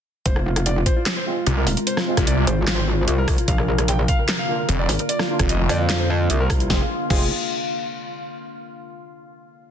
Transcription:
0.26 F1 C3 G#3 F4 C5, kick, closed hi-hat
0.36 F4, cross-stick
0.46 F4
0.56 F4, cross-stick, closed hi-hat
0.66 D5, closed hi-hat
0.76 F4
0.86 C5, kick, closed hi-hat
0.96 F4
1.06 snare, clap, closed hi-hat
1.17 C5
1.26 G#3 C4 F4
1.37 F4
1.47 C2, closed hi-hat
1.57 A#4
1.67 D#1 F4, open hi-hat
1.77 F4, closed hi-hat
1.87 C5, closed hi-hat
1.97 F4, cross-stick, snare
2.07 G#3 C4 F4
2.17 C2 F4, kick, cross-stick, closed hi-hat
2.27 D5, closed hi-hat
2.38 F4
2.47 G#1 C5, closed hi-hat
2.58 F4
2.67 G#3 C4 F4, snare, clap, closed hi-hat
2.78 C5
2.88 F4
2.98 F4
3.08 C2 F4, closed hi-hat
3.18 A#4
3.28 F4, kick, cross-stick, open hi-hat
3.38 F4, closed hi-hat
3.48 A#1 D3 A#3 F5, kick, closed hi-hat
3.58 A#4, cross-stick
3.68 A#4
3.78 A#4, cross-stick, closed hi-hat
3.88 G5, closed hi-hat
3.99 A#4
4.08 F5, kick, closed hi-hat
4.19 A#4
4.29 A#4, snare, clap, closed hi-hat
4.39 F5
4.49 A#3 D4 F4 A#4
4.59 A#4
4.69 F1, closed hi-hat
4.79 D5
4.89 G#1 A#4, open hi-hat
4.99 A#4, closed hi-hat
5.09 D5, closed hi-hat
5.19 F4, cross-stick, snare
5.29 A#3 D4 F4
5.39 F1 F4, kick, cross-stick, closed hi-hat
5.49 D#5, closed hi-hat
5.60 F4
5.69 F2 D5, open hi-hat
5.80 F4
5.89 A#3 D4 F4, snare, clap, closed hi-hat
6.00 C5
6.10 F4
6.20 F4
6.30 C2 F4, closed hi-hat
6.40 A#4
6.50 F4, kick, cross-stick, open hi-hat
6.60 F4, closed hi-hat
6.70 F1 G#3 C4 F4 G#4, kick, snare
7.10 F1 G#3 C4 F4 G#4, kick, crash

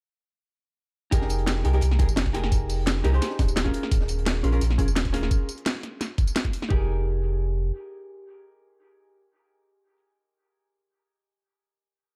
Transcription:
1.11 F1 D#4 G4 G#4 A#4, kick, closed hi-hat, tambourine
1.21 snare
1.29 closed hi-hat, tambourine
1.38 closed hi-hat
1.46 snare, closed hi-hat, tambourine
1.56 snare
1.64 C2 D#4 G4 G#4 A#4, closed hi-hat
1.73 D#4 G4 G#4 A#4, closed hi-hat
1.81 C2, closed hi-hat, tambourine
1.91 snare
1.99 D#4 G4 G#4 A#4, kick, closed hi-hat, tambourine
2.09 F1, closed hi-hat, tambourine
2.16 snare, closed hi-hat, tambourine
2.26 kick, closed hi-hat
2.33 D#4 G4 G#4 A#4, snare, closed hi-hat
2.44 snare
2.52 kick, closed hi-hat, tambourine
2.69 closed hi-hat, open hi-hat, tambourine
2.86 snare, closed hi-hat, tambourine
2.96 snare
3.04 C2 D#4 G4 G#4 A#4, snare, closed hi-hat
3.12 D#4 G4 G#4 C5, closed hi-hat
3.22 snare, closed hi-hat, tambourine
3.30 snare
3.39 D#1, kick, snare, closed hi-hat, tambourine
3.48 closed hi-hat, tambourine
3.56 snare, closed hi-hat, tambourine
3.64 C#4 F4 G#4 A#4, kick, snare, closed hi-hat
3.74 closed hi-hat
3.83 snare
3.91 D#1, kick, closed hi-hat, tambourine
4.01 snare
4.08 closed hi-hat, tambourine
4.18 closed hi-hat
4.26 snare, closed hi-hat, tambourine
4.35 snare
4.43 A#1 C#4 F4 G#4 A#4, closed hi-hat
4.52 C#4 F4 G#4 A#4, closed hi-hat
4.61 A#1, closed hi-hat, tambourine
4.70 snare
4.78 C#4 F4 G#4 A#4, kick, closed hi-hat, tambourine
4.88 D#1, closed hi-hat, tambourine
4.96 snare, closed hi-hat, tambourine
5.05 kick, closed hi-hat
5.13 C#4 F4 G#4 A#4, snare, closed hi-hat, open hi-hat
5.23 snare
5.31 kick, closed hi-hat, tambourine
5.49 closed hi-hat, tambourine
5.58 closed hi-hat
5.66 snare, closed hi-hat, tambourine
5.83 snare, closed hi-hat
6.01 snare, closed hi-hat, tambourine
6.18 kick, closed hi-hat, tambourine
6.27 closed hi-hat, tambourine
6.36 snare, closed hi-hat, tambourine
6.45 kick, snare, closed hi-hat
6.53 open hi-hat, tambourine
6.62 snare
6.69 F1 D#4 G4 G#4 A#4, kick

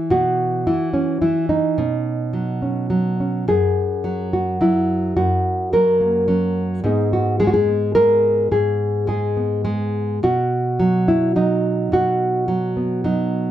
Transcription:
Already playing: E3 E4 G#4
0.10 B2 F#4
0.67 E3 E4
0.93 C#4
1.22 E3 E4
1.49 D#4
1.78 B2 C#4
2.33 F#3
2.62 C#4
2.90 F#3
3.20 C#4
3.48 F#2 G#4
4.04 F#3
4.33 F#4
4.61 F#3 E4
5.17 F#2 F#4
5.73 F#3 A#4
6.00 A#3
6.28 F#3 C#4
6.84 G#2 G#3 B3 D#4 G#4
7.13 F#4
7.40 G#3 G#4
7.47 F#4
7.54 G#4
7.68 B3
7.95 G#3 A#4
8.51 G#2 G#4
9.07 G#3 G#4
9.37 B3
9.65 G#3
10.23 B2 F#4
10.80 F#3
11.08 E4
11.36 F#3 D#4
11.92 B2 F#4
12.48 F#3
12.77 B3
13.04 F#3 D#4

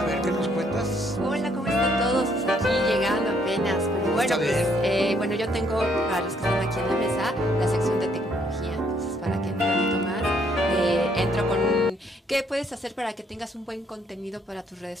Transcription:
Already playing: C#2 F3
0.07 B3 F4 G#4 C#5
0.22 G3 G#3 B3 C#4 F4 B4
0.71 G#1
1.17 G3 B3 C#4 F4
1.66 C2 D#4 A#4 D5 F5
2.13 A#3 C4 D4 D#4 F4
2.48 A#3 D#4 G4 D5
2.60 G1 G2 D#4 G4 C5
2.64 A#3
3.08 G3 A#3 C4 D4 D#4 F4 A#4
3.57 F2 F3 C4 D#4 G#4
4.03 G3 G#3 C4 D#4 F4 A#4
4.38 G#3 D4 F4 C5
4.52 A#1
4.99 G#3 A#3 C4 D4 G4
5.47 D#2
5.80 C4 G4 A#4 D#5
5.94 C4 D#4 F4 G4
6.42 A#1 A#3 D#4 G4 D5
6.76 A#3 F4 G4 C5
6.89 C4 D#4 F4 G4
7.36 A1 G3 C4 D#4 A4
7.84 A3 C4 G4
8.31 D2
8.78 C4 D4 F#4
9.26 G2 G3
9.59 D4 G4 A#4 F5
9.74 G3 A#3 F4
10.21 D2 C4 F4 G#4 D#5
10.56 A#3 F4 G4 D5
10.68 G3 A#3 F4
11.16 A#1 G#3 C#4 E4 A#4
11.63 G#3 A#3 C#4

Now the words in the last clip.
A ver, ¿qué nos cuentas? Hola, ¿cómo están todos? Pues aquí llegando apenas, pero No, bueno, está pues bien. eh, bueno, yo tengo para los que están aquí en la mesa la sección de tecnología, entonces para que en un ratito más eh, entro con qué puedes hacer para que tengas un buen contenido para tus redes